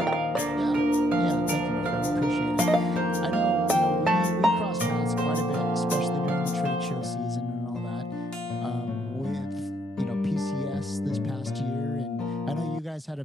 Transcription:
Already playing: D#2 A#2 F3 A#3 A#4 F5
0.00 D#3 A#4
0.07 G5
0.13 F5
0.35 D2 D3 A#3 D5, shaker
0.74 A#4
0.93 shaker
1.11 F3 F5
1.30 shaker
1.48 D4 A#4, shaker
1.84 D3 F5
2.04 shaker
2.22 A#4
2.57 F2 D#3 F3 A#3 F5, shaker
2.68 D#5
2.74 F5
2.96 A#4 C5
3.14 shaker
3.32 A#3 F5
3.69 A#4 C5 G5, shaker
4.06 F3 A3 A5
4.24 shaker
4.43 C5 A#5
4.80 A#2 D3 A#3 C4, shaker
5.17 C5, shaker
5.35 shaker
5.53 F3 F5, shaker
5.91 F4 C5, shaker
6.28 F3 F5
6.46 shaker
6.65 C5
6.84 shaker
7.01 A#2 F4
7.75 F3 C5
8.12 D4
8.32 F4
8.50 A#2
8.87 A2
9.23 G2 D4
9.97 G3 A#4
10.36 D4
10.72 G2
11.09 A2
11.46 A#2 F4
12.19 F3 A#4
12.56 F4

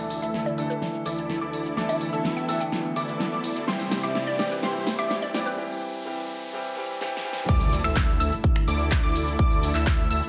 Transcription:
Already playing: D2 D3 E3 A3 D4 E4 A4 D5 D6, riser
0.10 open hi-hat
0.22 D2 E4 A4 E5 E6, shaker
0.34 snare, shaker
0.46 D5, shaker
0.57 D2 E3 A3 D4 E4 A4 E5 E6, open hi-hat
0.70 B4, shaker
0.82 snare, shaker
0.94 shaker
1.06 D2 E4 A4 D5 D6, open hi-hat
1.18 shaker
1.30 snare, shaker
1.41 D2 E4 A4 D5 D6, shaker
1.53 open hi-hat
1.66 shaker
1.76 D2 E3 A3 B3 D4 E4 A4 D5 D6, snare, shaker
1.89 E5, open hi-hat, shaker
2.01 open hi-hat
2.13 D2 E4 A4 E5 A5 E6, shaker
2.25 A5, snare, shaker
2.37 G5, shaker
2.47 D2 E3 A3 D4 E4 A4 E5 E6, open hi-hat
2.60 G5, shaker
2.72 snare, shaker
2.85 shaker
2.96 D2 E4 A4 D5 D6, open hi-hat
3.09 shaker
3.20 snare, shaker
3.32 D2 E4 A4 D5 D6, shaker
3.44 open hi-hat
3.56 shaker
3.66 C2 C3 E3 G3 C4 E4 G4 C5 C6, snare, shaker
3.79 open hi-hat, shaker
3.91 snare, open hi-hat
4.03 C2 E4 G4 D5 E5 D6, shaker
4.15 snare, shaker
4.27 D5, shaker
4.38 C2 E3 G3 C4 E4 G4 D5 D6, snare, open hi-hat
4.51 B4, shaker
4.62 C2 E3 G3 C4 E4 G4 C5 C6, snare, shaker
4.76 shaker
4.87 snare, open hi-hat
4.99 C2 E4 G4 D5 E5 D6, shaker
5.11 snare, shaker
5.22 D5, shaker
5.33 C2 E3 G3 C4 E4 G4 D5 D6, snare, open hi-hat
5.46 B4, shaker
5.57 E3 G3 C4 G4
6.05 E3 G3 C4 G4
6.52 E3 G3 C4 G4
6.76 E3 G3 C4 G4
7.00 E3 G3 C4 G4, snare
7.17 snare
7.24 E3 G3 C4 G4
7.33 snare
7.49 D2 D3 E3 A3 E4 A4 D5 D6, kick, crash, impact, shaker
7.61 open hi-hat
7.73 open hi-hat, shaker
7.84 D2 E4 A4 E5 E6, finger snap, shaker
7.96 kick, clap, shaker
8.20 D2 E4 A4 E5 E6, open hi-hat, shaker
8.33 shaker
8.44 kick, shaker
8.56 finger snap
8.68 D2 E4 A4 D5 D6, open hi-hat, shaker
8.80 shaker
8.91 finger snap, kick, clap, shaker
9.03 D2 E4 A4 D5 D6
9.15 open hi-hat, shaker
9.28 shaker
9.39 D2 E4 A4 D5 D6, kick, shaker
9.51 open hi-hat
9.63 open hi-hat, shaker
9.75 D2 E4 A4 E5 E6, clap, shaker
9.87 kick, clap, shaker
10.10 D2 E4 A4 E5 E6, open hi-hat, shaker
10.23 shaker

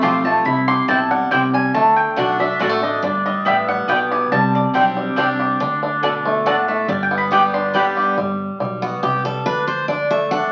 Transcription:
Already playing: A3 F4
0.01 B1 F3 A3 C4 F4 G4 C5 A5 C6
0.24 A3 C4 F4 A5
0.45 C2 C3 E4 B5
0.68 G4 C6
0.88 B1 B2 C4 E4 C5 G5 A5
1.11 G3 F#5
1.31 C2 C3 C4 E4 G4 C5 G5
1.54 G3 G#5
1.74 D2 D3 A3 A5
1.96 G5
2.16 B1 D3 A3 D4 F#4 D5 F#5 A5
2.38 D4 F#4 E5
2.59 A1 D3 G3 A3 D4 F#4 D5 F#5 A5
2.69 A3
2.83 D4 D#5
3.02 G1 G2 D4 D5
3.26 G3 D#5
3.45 A1 A2 B3 G4 D5 E5 G5
3.68 G3 F#5
3.88 B1 B2 B3 G4 D5 G5
4.11 G4 G#5
4.32 C2 C3 G3 A5
4.55 D5
4.74 B1 G3 C4 D4 G4 D5 G5
4.97 G3
5.16 C2 G3 C4 D4 G4 D5 G5
5.40 G4
5.60 D2 D3 D4
5.83 D4
6.03 B2 A3 D4 F#4 D5 A5
6.25 A3
6.46 A2 A3 D4 F#4 D5 F#5 A5
6.68 A3 E5
6.88 G1 G2 G3 D5
7.03 G5
7.11 B3
7.18 B5
7.31 D3 G3 B3 G4 D5 G5 D6
7.54 D4 C6
7.74 D3 G3 B3 G4 D5 G5 B5
7.97 G4
8.17 G1 G3
8.60 B1 G3
8.82 B3 F#4
9.03 C2 G4
9.25 G3 A4
9.46 D2 D4 B4
9.67 C5
9.88 D4 D5
10.10 A3 E5
10.31 D4 F#5

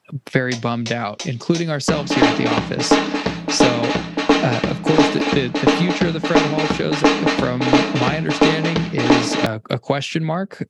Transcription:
0.52 closed hi-hat
0.86 closed hi-hat
1.19 closed hi-hat
1.55 closed hi-hat
1.88 kick, snare
2.10 snare
2.16 snare
2.22 snare, hi-hat pedal
2.45 snare
2.51 snare
2.57 kick, snare
2.79 snare
2.91 snare, hi-hat pedal
3.14 snare
3.26 kick, snare
3.48 snare
3.60 snare, hi-hat pedal
3.82 snare
3.89 snare
3.95 kick, snare
4.17 snare
4.29 snare, hi-hat pedal
4.51 snare
4.64 kick, snare
4.86 snare
4.93 snare
4.98 snare, hi-hat pedal
5.20 snare
5.27 snare
5.32 kick, snare
5.54 snare
5.67 snare, hi-hat pedal
5.89 snare
6.01 kick, snare
6.23 snare
6.35 snare, hi-hat pedal
6.57 snare
6.63 snare
6.70 kick, snare
6.92 snare
7.04 snare, hi-hat pedal
7.26 snare
7.38 kick, snare
7.60 snare
7.67 snare
7.73 snare, hi-hat pedal
7.94 snare
8.01 snare
8.07 kick, snare
8.29 snare
8.41 snare, hi-hat pedal
8.64 snare
8.76 kick, snare
8.98 snare
9.04 snare
9.10 snare, hi-hat pedal
9.31 snare
9.38 snare
9.43 snare

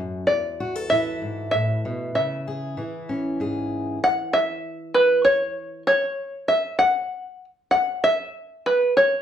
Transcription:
Already playing: F#2 F#3 C#4 A4
0.27 E2 D5
0.60 F#4
0.76 A4
0.90 E3 E4 E5
1.22 G#2
1.51 A2 E5
1.85 B2
2.15 C#3 E5
2.48 G#4
2.77 E3 E4
3.09 C#4
3.40 G#2 G#4
4.04 F#5
4.33 E5
4.94 B4
5.25 C#5
5.87 C#5
6.48 E5
6.79 F#5
7.71 F#5
8.04 E5
8.66 B4
8.97 C#5

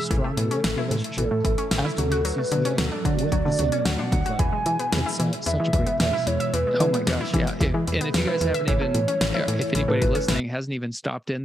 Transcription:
Already playing: E3 E4 G#4
0.10 A1 E3 A3 A4, kick, closed hi-hat
0.24 A3
0.37 A2 E3, closed hi-hat
0.51 C#4, closed hi-hat
0.64 A1 E3, snare, closed hi-hat
0.78 E4
0.91 A2 E3, closed hi-hat
1.04 closed hi-hat
1.18 A1 E3 A4, closed hi-hat
1.31 A2 A3
1.44 A1 E3, kick, closed hi-hat
1.58 C#4, closed hi-hat
1.71 A1 E3 A4, snare, closed hi-hat
1.85 E4
1.98 D2 F#3 D4 F#4, closed hi-hat
2.12 F#4, closed hi-hat
2.25 F#3 B4, closed hi-hat
2.38 A3
2.52 D3 F#3, closed hi-hat
2.65 C#4, closed hi-hat
2.78 D2 F#3 A4, snare, closed hi-hat
2.92 D4
3.05 D3 F#3 D5, kick, closed hi-hat
3.19 closed hi-hat
3.32 D2 F#3, kick, closed hi-hat
3.45 D3 A3
3.59 D2 F#3, closed hi-hat
3.72 C#4, closed hi-hat
3.85 D2 F#3 F#5, snare, closed hi-hat
3.99 D4
4.12 D2 F#3, kick, closed hi-hat
4.26 F#4, closed hi-hat
4.39 E2 B2 E3 G#3 E4 G#4 G#5, kick, closed hi-hat
4.52 G#3
4.66 E3, closed hi-hat
4.79 B3, closed hi-hat
4.93 E2 E3, snare, closed hi-hat
5.06 E4
5.19 E3, closed hi-hat
5.33 closed hi-hat
5.46 E2 E3 E5, closed hi-hat
5.60 E3 G#3
5.73 E2 E3, kick, closed hi-hat
5.86 B3, closed hi-hat
6.00 E2 E3 E5, snare, closed hi-hat
6.13 E4
6.27 E2 E3 C#5, closed hi-hat
6.40 E5, closed hi-hat
6.53 E2 E3 B4, closed hi-hat
6.67 G#3
6.80 E3, closed hi-hat
6.94 B3, closed hi-hat
7.07 E2 E3, snare, closed hi-hat
7.21 E4
7.34 E3, kick, closed hi-hat
7.47 closed hi-hat
7.61 E2 E3, kick, closed hi-hat
7.74 E3 G#3
7.87 E2 E3, closed hi-hat
8.01 B3, closed hi-hat
8.14 E2 E3 B4, snare, closed hi-hat
8.28 E4
8.41 E2 E3, closed hi-hat
8.54 E5, closed hi-hat
8.68 A1 E3 A3 E4 A4 C#5, kick, closed hi-hat
8.81 A3
8.95 A2 E3, closed hi-hat
9.08 C#4, closed hi-hat
9.21 A1 E3, snare, closed hi-hat
9.35 E4
9.48 A2 E3, closed hi-hat
9.61 closed hi-hat
9.75 A1 E3 C#5, closed hi-hat
9.88 A2 A3 B4
10.01 A1 E3, kick, closed hi-hat
10.15 C#4, closed hi-hat
10.28 A1 E3 B4, snare, closed hi-hat

